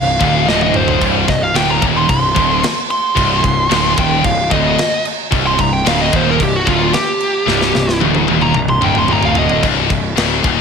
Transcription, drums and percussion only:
0.21 kick loud
0.21 crash medium
0.49 snare medium
0.61 high tom medium
0.74 mid tom loud
0.88 floor tom medium
1.02 kick loud
1.02 crash medium
1.28 kick loud
1.28 snare soft
1.28 crash medium
1.55 snare loud
1.55 crash medium
1.82 kick loud
1.82 crash medium
2.09 kick medium
2.09 crash medium
2.36 kick loud
2.36 crash medium
2.63 snare loud
2.63 crash medium
2.90 crash medium
3.17 kick loud
3.17 crash medium
3.44 kick loud
3.44 crash medium
3.71 snare loud
3.71 crash medium
3.98 kick loud
3.98 crash medium
4.24 kick loud
4.24 crash medium
4.51 kick loud
4.51 crash medium
4.78 snare loud
4.78 crash medium
5.05 crash medium
5.32 kick loud
5.32 crash medium
5.58 kick medium
5.58 crash medium
5.86 snare loud
5.86 crash medium
6.13 kick loud
6.13 crash medium
6.40 kick medium
6.40 crash medium
6.67 kick loud
6.67 crash medium
6.93 snare loud
6.93 crash medium
7.20 crash medium
7.48 snare medium
7.61 snare medium
7.75 snare medium
7.89 snare medium
8.01 high tom medium
8.15 high tom medium
8.28 high tom medium
8.41 mid tom medium
8.54 mid tom loud
8.68 mid tom medium
8.82 mid tom medium
8.95 mid tom medium
9.08 mid tom loud
9.23 floor tom medium
9.35 floor tom loud
9.49 floor tom medium
9.63 kick loud
9.63 crash medium
9.90 kick medium
9.90 crash medium
10.17 snare loud
10.17 crash medium
10.44 kick loud
10.44 crash medium

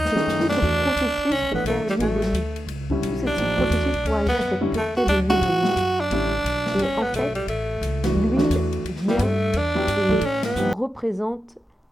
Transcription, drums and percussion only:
0.05 snare medium
0.17 snare medium
0.29 snare medium
0.29 hi-hat pedal medium
0.40 snare medium
0.51 snare medium
0.62 kick medium
0.62 crash medium
0.97 hi-hat pedal medium
0.97 ride medium
1.31 ride medium
1.66 hi-hat pedal medium
1.66 ride medium
1.87 snare soft
2.00 ride medium
2.22 snare soft
2.22 ride soft
2.35 hi-hat pedal medium
2.35 ride medium
2.56 ride soft
2.68 ride medium
2.90 kick medium
3.03 hi-hat pedal soft
3.03 ride medium
3.38 ride medium
3.58 kick medium
3.72 hi-hat pedal medium
3.72 ride medium
3.94 ride soft
4.06 ride medium
4.27 kick medium
4.27 crash medium
4.40 hi-hat pedal medium
4.74 ride medium
5.08 hi-hat pedal soft
5.08 ride medium
5.30 ride soft
5.43 ride medium
5.65 snare medium
5.77 hi-hat pedal medium
5.77 ride medium
6.11 ride medium
6.46 hi-hat pedal medium
6.46 ride medium
6.66 snare medium
6.79 ride medium
7.14 hi-hat pedal medium
7.14 ride medium
7.35 ride soft
7.48 ride medium
7.83 hi-hat pedal medium
7.83 ride medium
8.04 snare medium
8.04 ride medium
8.38 snare medium
8.51 hi-hat pedal medium
8.51 ride medium
8.73 ride soft
8.86 ride medium
8.96 snare soft
9.08 snare soft
9.19 hi-hat pedal medium
9.19 ride medium
9.53 ride medium
9.88 hi-hat pedal medium
9.88 ride medium
10.09 kick medium
10.21 ride medium
10.43 snare medium
10.43 ride medium
10.56 hi-hat pedal medium

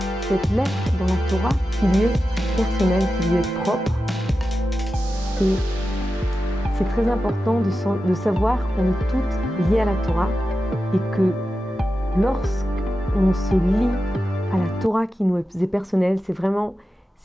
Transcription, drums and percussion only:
0.01 closed hi-hat medium
0.22 closed hi-hat medium
0.44 kick medium
0.44 closed hi-hat medium
0.65 snare loud
0.65 closed hi-hat medium
0.86 kick medium
0.86 closed hi-hat medium
1.08 closed hi-hat medium
1.29 closed hi-hat medium
1.51 kick loud
1.51 closed hi-hat medium
1.72 closed hi-hat medium
1.94 closed hi-hat medium
2.15 kick loud
2.15 closed hi-hat medium
2.37 snare loud
2.37 closed hi-hat medium
2.58 closed hi-hat medium
2.80 closed hi-hat medium
3.01 closed hi-hat medium
3.22 closed hi-hat medium
3.44 closed hi-hat medium
3.65 closed hi-hat medium
3.86 kick medium
3.86 closed hi-hat medium
4.08 snare loud
4.08 closed hi-hat medium
4.29 kick loud
4.29 closed hi-hat medium
4.41 cross-stick medium
4.51 closed hi-hat medium
4.72 closed hi-hat medium
4.79 closed hi-hat medium
4.86 closed hi-hat medium

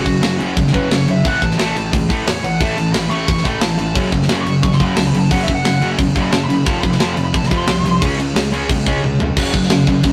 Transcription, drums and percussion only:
0.06 kick medium
0.06 crash medium
0.23 snare loud
0.23 crash medium
0.40 crash medium
0.57 kick loud
0.57 crash medium
0.67 snare soft
0.74 kick medium
0.74 crash medium
0.91 snare loud
0.91 crash medium
1.08 crash medium
1.25 kick loud
1.25 crash medium
1.42 kick medium
1.42 crash medium
1.51 snare soft
1.59 snare loud
1.59 crash medium
1.76 crash medium
1.93 kick loud
1.93 crash medium
2.10 kick medium
2.10 crash medium
2.27 snare loud
2.27 crash medium
2.44 crash medium
2.61 kick loud
2.61 crash medium
2.78 crash medium
2.94 snare loud
2.94 crash medium
3.11 crash medium
3.28 kick loud
3.28 crash medium
3.38 snare soft
3.45 kick medium
3.45 crash medium
3.61 snare loud
3.61 crash medium
3.79 crash medium
3.95 kick loud
3.95 crash medium
4.12 kick medium
4.12 crash medium
4.22 snare soft
4.29 snare loud
4.29 crash medium
4.46 crash medium
4.63 kick loud
4.63 crash medium
4.72 snare soft
4.80 kick medium
4.80 crash medium
4.96 snare loud
4.96 crash medium
5.14 crash medium
5.31 kick loud
5.31 crash medium
5.48 kick medium
5.48 crash medium
5.65 snare loud
5.65 crash medium
5.82 crash medium
5.99 kick loud
5.99 crash medium
6.16 kick medium
6.16 crash medium
6.32 snare loud
6.32 crash medium
6.50 crash medium
6.66 kick loud
6.66 crash medium
6.83 kick medium
6.83 crash medium
6.92 snare soft
7.00 snare loud
7.00 crash medium
7.17 crash medium
7.34 kick loud
7.34 crash medium
7.43 snare soft
7.51 kick medium
7.51 crash medium
7.67 snare loud
7.67 crash medium
7.86 crash medium
8.02 kick loud
8.02 crash medium
8.20 crash medium
8.36 snare loud
8.36 crash medium
8.54 crash medium
8.69 kick loud
8.69 crash medium
8.86 kick medium
8.86 crash medium
9.04 high tom medium
9.20 floor tom medium
9.37 kick loud
9.37 crash loud
9.37 crash medium
9.54 kick medium
9.54 crash medium
9.63 snare soft
9.70 snare loud
9.70 crash medium
9.87 kick medium
9.87 crash medium
10.03 kick medium
10.03 crash medium

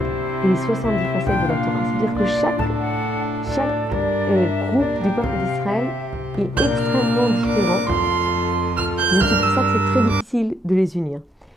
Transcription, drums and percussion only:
0.84 frame drum soft
1.05 frame drum medium
1.27 frame drum medium
2.15 frame drum soft
2.37 frame drum medium
2.59 frame drum medium
3.47 frame drum soft
3.69 frame drum medium
3.92 frame drum medium
4.79 frame drum soft
5.01 frame drum soft
5.24 frame drum medium
6.13 frame drum soft
6.34 frame drum soft
6.57 frame drum medium
7.45 frame drum medium
7.67 frame drum medium
7.89 frame drum medium
8.78 frame drum medium
8.99 frame drum medium
9.21 frame drum medium
10.09 frame drum medium

